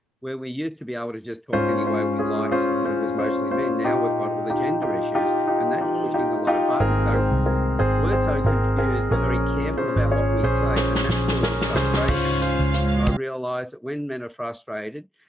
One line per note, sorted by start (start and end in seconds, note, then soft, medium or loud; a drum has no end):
1.53 2.48 G#2 medium
1.53 1.83 C#4 medium
1.53 1.83 F4 medium
1.53 1.84 C5 medium
1.86 2.16 C#4 medium
1.86 2.17 F4 medium
1.86 2.17 C5 medium
2.19 2.49 C#4 medium
2.19 2.49 F4 medium
2.19 2.50 G#4 medium
2.51 2.82 C#4 medium
2.51 2.82 F4 medium
2.51 2.83 C5 medium
2.85 3.15 C#4 medium
2.85 3.16 F4 medium
2.85 3.16 C5 medium
3.18 3.49 C#4 medium
3.18 3.49 F4 medium
3.18 3.49 C5 medium
3.51 3.81 C#4 medium
3.51 3.81 F4 medium
3.51 3.82 C5 medium
3.84 4.79 A#2 medium
3.84 4.46 D#4 medium
3.84 4.46 F4 medium
3.84 4.46 G4 medium
4.50 4.80 D#4 medium
4.50 4.80 F4 medium
4.50 4.81 G4 medium
4.82 5.13 D#4 medium
4.82 5.13 F4 medium
4.82 5.13 G4 medium
5.15 5.46 D#4 medium
5.15 5.46 F4 medium
5.15 5.46 G4 medium
5.47 5.79 D#4 medium
5.47 5.79 F4 medium
5.47 5.79 G4 medium
5.81 6.12 D#4 medium
5.81 6.12 F4 medium
5.81 6.12 G4 medium
6.14 6.45 D#4 medium
6.14 6.45 F4 medium
6.14 6.45 G4 medium
6.14 6.45 G5 medium
6.47 6.78 D#4 medium
6.47 6.78 F4 medium
6.47 6.78 G4 medium
6.47 6.78 F5 medium
6.80 7.28 G#1 medium
6.80 7.75 G#2 medium
6.80 7.75 D#3 medium
6.80 7.11 C4 medium
6.80 7.11 G#4 medium
6.80 7.11 A#4 medium
7.13 7.44 C4 medium
7.13 7.44 G#4 medium
7.13 7.44 C5 medium
7.31 7.76 C2 medium
7.46 7.77 C4 medium
7.46 7.77 G#4 medium
7.46 7.77 A#4 medium
7.79 8.41 G#1 medium
7.79 8.10 C4 medium
7.79 8.10 G#4 medium
7.79 8.10 C5 medium
8.12 8.43 C4 medium
8.12 8.43 G#4 medium
8.12 8.43 C5 medium
8.44 9.07 G#1 medium
8.44 8.76 C4 medium
8.44 8.77 G#4 medium
8.44 8.77 A#4 medium
8.78 9.09 C4 medium
8.78 9.09 G#4 medium
8.78 9.09 A#4 medium
9.11 9.73 A#1 medium
9.11 10.06 A#2 medium
9.11 10.06 F3 medium
9.11 9.73 C#4 medium
9.11 9.73 G#4 medium
9.11 9.73 A#4 medium
9.77 10.08 C#4 medium
9.77 10.08 G#4 medium
9.77 10.08 C5 medium
9.96 10.40 G#1 medium
10.11 10.41 C#4 medium
10.11 10.42 G#4 medium
10.11 10.42 C#5 medium
10.43 11.05 A#1 medium
10.43 10.74 C#4 medium
10.43 10.74 G#4 medium
10.43 10.75 C5 medium
10.76 11.07 C#4 medium
10.76 11.08 G#4 medium
10.76 11.08 C5 medium
10.76 snare soft
10.95 snare soft
11.08 11.71 A#1 medium
11.08 11.40 C#4 medium
11.08 11.40 G#4 medium
11.08 11.41 C5 medium
11.08 snare medium
11.28 snare soft
11.42 11.73 C#4 medium
11.42 11.73 G#4 medium
11.42 11.74 A#4 medium
11.42 snare medium
11.61 snare medium
11.74 12.05 C2 medium
11.74 12.06 C#4 medium
11.74 12.06 G#4 medium
11.74 12.06 C5 medium
11.74 snare medium
11.94 snare medium
12.08 12.56 C#2 medium
12.08 13.03 G#2 medium
12.08 12.39 C#4 medium
12.08 12.39 F4 medium
12.08 12.39 C5 medium
12.08 13.17 F5 medium
12.08 kick medium
12.08 crash medium
12.41 12.72 C#4 medium
12.41 12.72 F4 medium
12.41 12.72 C5 medium
12.41 closed hi-hat medium
12.59 13.03 C#2 medium
12.74 13.17 G#3 medium
12.74 13.05 C#4 medium
12.74 13.05 F4 medium
12.74 13.05 C5 medium
12.74 closed hi-hat medium
13.07 13.17 C#2 medium
13.07 13.17 C#4 medium
13.07 13.17 F4 soft
13.07 13.17 G4 medium
13.07 kick medium
13.07 closed hi-hat medium